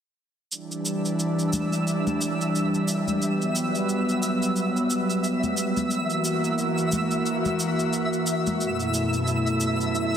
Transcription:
0.51 3.19 E3 medium
0.51 5.87 G3 medium
0.51 3.19 D4 medium
0.51 10.17 E5 medium
0.51 10.17 E6 medium
0.51 shaker soft
0.72 shaker soft
0.86 shaker medium
1.05 shaker soft
1.20 shaker soft
1.39 shaker soft
1.53 high conga medium
1.53 shaker medium
1.73 shaker soft
1.87 shaker soft
2.07 high conga medium
2.07 shaker soft
2.21 shaker medium
2.41 shaker soft
2.55 shaker soft
2.75 shaker soft
2.88 shaker medium
3.08 high conga soft
3.08 shaker soft
3.22 5.89 F#3 medium
3.22 5.89 B3 medium
3.22 shaker soft
3.42 shaker soft
3.56 shaker medium
3.75 shaker soft
3.89 shaker soft
4.09 shaker soft
4.23 shaker medium
4.43 shaker soft
4.56 shaker soft
4.77 shaker soft
4.90 shaker medium
5.10 shaker soft
5.24 shaker soft
5.43 high conga medium
5.43 shaker soft
5.57 shaker medium
5.77 high conga medium
5.77 shaker soft
5.91 8.58 E3 medium
5.91 8.58 A#3 medium
5.91 8.58 F#4 medium
5.91 shaker soft
6.10 shaker soft
6.25 shaker medium
6.44 shaker soft
6.58 shaker soft
6.78 shaker soft
6.92 high conga medium
6.92 shaker medium
7.11 shaker soft
7.26 shaker soft
7.45 high conga medium
7.45 shaker soft
7.60 shaker medium
7.79 shaker soft
7.93 shaker soft
8.13 shaker soft
8.27 shaker medium
8.47 high conga medium
8.47 shaker soft
8.61 10.17 F#2 medium
8.61 10.17 B2 medium
8.61 10.17 A3 medium
8.61 10.17 E4 medium
8.61 shaker soft
8.80 shaker soft
8.94 shaker medium
9.13 shaker soft
9.27 shaker soft
9.47 shaker soft
9.61 shaker medium
9.81 shaker soft
9.95 shaker soft

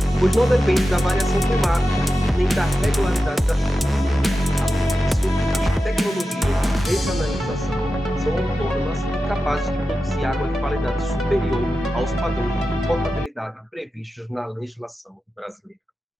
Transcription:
0.00 0.31 F#1 loud
0.00 6.81 C#3 medium
0.00 6.81 F#3 medium
0.00 6.81 A3 medium
0.00 3.36 F#4 medium
0.00 closed hi-hat medium
0.33 0.75 C#2 medium
0.33 closed hi-hat medium
0.33 ride soft
0.77 1.40 F#1 medium
0.77 snare loud
0.77 clap medium
0.77 closed hi-hat medium
0.77 ride medium
0.98 closed hi-hat medium
1.10 closed hi-hat soft
1.20 closed hi-hat medium
1.20 ride soft
1.42 1.62 F#1 loud
1.42 closed hi-hat medium
1.64 1.95 F#1 loud
1.64 kick loud
1.64 closed hi-hat medium
1.64 ride medium
1.75 closed hi-hat medium
1.97 2.82 F#1 loud
2.07 closed hi-hat medium
2.07 ride soft
2.29 kick medium
2.51 snare loud
2.51 clap medium
2.51 closed hi-hat medium
2.51 ride medium
2.72 closed hi-hat medium
2.84 3.04 F#1 loud
2.84 closed hi-hat medium
2.94 closed hi-hat medium
2.94 ride soft
3.05 3.25 A1 loud
3.16 closed hi-hat medium
3.38 3.79 F#1 loud
3.38 6.84 E4 loud
3.38 kick loud
3.38 closed hi-hat medium
3.38 ride medium
3.49 closed hi-hat medium
3.81 4.23 C#2 medium
3.81 closed hi-hat medium
3.81 ride soft
4.24 4.88 F#1 medium
4.24 snare loud
4.24 clap medium
4.24 closed hi-hat medium
4.24 ride medium
4.46 closed hi-hat medium
4.58 closed hi-hat medium
4.68 closed hi-hat medium
4.68 ride medium
4.90 5.10 F#1 loud
4.90 closed hi-hat medium
5.11 5.43 F#1 loud
5.11 kick loud
5.11 closed hi-hat medium
5.11 ride medium
5.23 closed hi-hat medium
5.44 5.64 F#1 loud
5.55 closed hi-hat medium
5.55 ride soft
5.66 5.75 F#1 loud
5.77 kick medium
5.98 snare loud
5.98 clap loud
5.98 closed hi-hat medium
5.98 ride medium
6.20 closed hi-hat medium
6.31 closed hi-hat medium
6.42 6.84 F#1 loud
6.42 closed hi-hat medium
6.42 ride soft
6.64 snare medium
6.64 closed hi-hat medium
6.75 snare medium
6.85 10.31 F#1 medium
6.85 10.30 C#3 medium
6.85 10.30 F#3 medium
6.85 10.30 A3 medium
6.85 10.30 F#4 medium
6.85 6.95 A4 medium
6.85 crash medium
6.85 impact medium
6.96 7.05 C#4 medium
7.07 7.17 C#5 medium
7.18 7.27 C#4 medium
7.29 7.38 C#4 medium
7.40 7.49 A4 medium
7.51 7.60 C#4 medium
7.62 7.71 C#4 medium
7.72 7.82 A4 medium
7.83 7.92 C#4 medium
7.94 8.04 C#4 medium
8.05 8.14 A4 medium
8.16 8.25 C#4 medium
8.27 8.36 C#4 medium
8.37 8.47 B4 medium
8.49 8.58 C#4 medium
8.59 8.69 C#4 medium
8.70 8.79 C#5 medium
8.81 8.90 C#4 medium
8.92 9.01 C#4 medium
9.03 9.12 C#4 medium
9.14 9.23 D5 medium
9.24 9.34 C#4 medium
9.35 9.44 D5 medium
9.46 9.56 C#4 medium
9.57 9.66 C#5 medium
9.68 9.77 C#4 medium
9.79 9.88 C#4 medium
9.90 9.99 D5 medium
10.01 10.10 C#4 medium
10.11 10.21 A4 medium
10.22 10.31 C#4 medium
10.33 13.26 G1 medium
10.33 13.26 E3 medium
10.33 13.26 G3 medium
10.33 13.26 B3 medium
10.33 13.26 G4 medium
10.33 10.43 B4 medium
10.44 10.53 E4 medium
10.55 10.64 D5 medium
10.66 10.75 E4 medium
10.76 10.86 E4 medium
10.88 10.97 B4 medium
10.98 11.08 E4 medium
11.10 11.18 E4 medium
11.20 11.30 B4 medium
11.31 11.40 E4 medium
11.42 11.51 E4 medium
11.53 11.62 B4 medium
11.63 11.73 E4 medium
11.74 11.83 E4 medium
11.85 11.95 C#5 medium
11.96 12.05 E4 medium
12.07 12.16 E4 medium
12.18 12.27 E5 medium
12.28 12.38 E4 medium
12.40 12.49 E4 medium
12.50 12.60 E4 medium
12.61 12.70 E5 medium
12.72 12.82 E4 medium
12.83 12.92 E5 medium
12.94 13.03 E4 medium
13.05 13.14 D5 medium
13.16 13.25 E4 medium

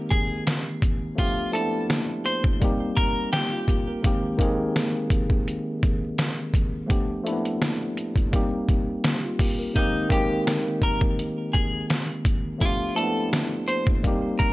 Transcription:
0.00 1.20 D#3 medium
0.00 1.20 G#3 medium
0.00 1.20 A#3 medium
0.00 1.20 C4 medium
0.00 1.20 G4 medium
0.10 0.43 G#4 medium
0.10 kick loud
0.10 closed hi-hat medium
0.47 snare loud
0.47 closed hi-hat medium
0.82 kick medium
0.82 closed hi-hat medium
1.15 1.40 F3 medium
1.15 1.40 A3 medium
1.15 1.41 B3 medium
1.15 1.42 D4 medium
1.15 1.51 F4 loud
1.15 kick loud
1.15 closed hi-hat loud
1.20 1.42 G4 medium
1.52 2.41 F3 medium
1.52 2.41 A3 medium
1.52 1.61 A#3 medium
1.52 2.42 D4 medium
1.52 1.86 A4 medium
1.52 closed hi-hat medium
1.56 2.43 E4 medium
1.61 2.45 B3 medium
1.90 snare loud
1.90 closed hi-hat medium
2.25 2.43 C5 medium
2.25 closed hi-hat medium
2.44 kick loud
2.60 3.76 G3 medium
2.60 3.33 A#3 medium
2.60 3.33 C4 medium
2.60 3.34 D#4 medium
2.60 kick medium
2.60 closed hi-hat medium
2.65 3.34 G4 loud
2.97 3.29 A#4 medium
2.97 kick loud
2.97 closed hi-hat medium
3.33 3.65 G4 medium
3.33 snare loud
3.33 closed hi-hat loud
3.53 3.68 F4 medium
3.68 3.87 A#3 medium
3.68 3.87 G4 medium
3.68 kick medium
3.68 closed hi-hat medium
3.88 4.22 A#4 medium
4.02 4.26 D#3 medium
4.02 4.27 G#3 medium
4.02 4.27 A#3 medium
4.02 4.28 C4 medium
4.02 kick loud
4.02 closed hi-hat loud
4.07 4.28 G4 medium
4.38 5.26 D#3 medium
4.38 5.27 G#3 medium
4.38 5.27 A#3 medium
4.38 5.28 C4 medium
4.38 kick medium
4.38 closed hi-hat medium
4.42 5.28 G#4 medium
4.76 snare loud
4.76 closed hi-hat medium
5.10 kick loud
5.10 closed hi-hat medium
5.30 kick loud
5.48 closed hi-hat medium
5.83 kick loud
5.83 closed hi-hat medium
6.18 snare loud
6.18 closed hi-hat medium
6.54 kick loud
6.54 closed hi-hat medium
6.86 7.11 F3 medium
6.86 7.12 A3 medium
6.86 7.12 B3 medium
6.86 7.13 D4 medium
6.86 kick loud
6.86 closed hi-hat loud
6.91 7.13 G4 medium
7.23 8.12 F3 medium
7.23 8.12 A3 medium
7.23 7.33 A#3 medium
7.23 8.14 D4 medium
7.23 closed hi-hat medium
7.28 8.14 E4 medium
7.32 8.16 B3 medium
7.45 closed hi-hat medium
7.62 snare loud
7.62 closed hi-hat medium
7.97 closed hi-hat medium
8.16 kick loud
8.16 closed hi-hat medium
8.32 9.47 G3 medium
8.32 9.04 A#3 medium
8.32 9.05 C4 medium
8.32 9.05 D#4 medium
8.32 kick medium
8.32 closed hi-hat medium
8.36 9.06 G4 medium
8.69 kick loud
8.69 closed hi-hat medium
9.04 snare loud
9.04 closed hi-hat loud
9.25 9.39 F4 medium
9.39 9.59 A#3 medium
9.39 9.58 G4 medium
9.39 kick medium
9.39 open hi-hat medium
9.59 9.93 A#4 medium
9.74 9.98 D#3 medium
9.74 9.98 G#3 medium
9.74 9.99 A#3 medium
9.74 9.99 C4 medium
9.74 10.08 D#4 loud
9.74 kick loud
9.74 closed hi-hat loud
9.78 10.00 G4 medium
10.09 10.98 D#3 medium
10.09 10.98 G#3 medium
10.09 10.99 A#3 medium
10.09 10.99 C4 medium
10.09 10.44 G4 medium
10.09 kick medium
10.09 closed hi-hat medium
10.13 11.00 G4 medium
10.47 snare loud
10.47 closed hi-hat medium
10.82 11.01 A#4 medium
10.82 kick medium
10.82 closed hi-hat medium
11.01 kick loud
11.19 closed hi-hat medium
11.53 11.86 G#4 medium
11.53 kick loud
11.53 closed hi-hat medium
11.90 snare loud
11.90 closed hi-hat medium
12.25 kick loud
12.25 closed hi-hat medium
12.58 12.83 F3 medium
12.58 12.83 A3 medium
12.58 12.84 B3 medium
12.58 12.84 D4 medium
12.58 12.93 F4 loud
12.58 kick loud
12.58 closed hi-hat loud
12.62 12.85 G4 medium
12.95 13.83 F3 medium
12.95 13.84 A3 medium
12.95 13.04 A#3 medium
12.95 13.85 D4 medium
12.95 13.29 A4 medium
12.95 closed hi-hat medium
12.99 13.85 E4 medium
13.03 13.88 B3 medium
13.33 snare loud
13.33 closed hi-hat medium
13.68 13.86 C5 medium
13.68 closed hi-hat medium
13.87 kick medium
14.03 14.52 G3 medium
14.03 14.52 A#3 medium
14.03 14.52 C4 medium
14.03 14.52 D#4 medium
14.03 kick medium
14.03 closed hi-hat medium
14.07 14.52 G4 loud
14.39 14.52 A#4 medium
14.39 kick loud
14.39 closed hi-hat medium

